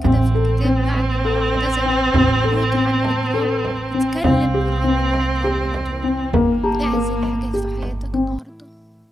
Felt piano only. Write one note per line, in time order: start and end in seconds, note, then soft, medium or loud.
0.04 0.21 C4 medium
0.34 0.51 A4 medium
0.64 0.97 C4 medium
1.24 1.57 A4 medium
1.85 2.01 C4 medium
2.15 2.31 C4 medium
2.44 2.60 A4 medium
2.74 3.07 C4 medium
3.34 3.66 A4 medium
3.94 4.10 C4 medium
4.24 4.40 C4 medium
4.54 4.70 G4 medium
4.84 5.16 C4 medium
5.44 5.76 G4 medium
6.03 6.20 C4 medium
6.34 6.50 A#3 medium
6.64 6.80 G4 medium
6.93 7.26 A#3 medium
7.54 7.86 G4 medium
8.13 8.30 C4 medium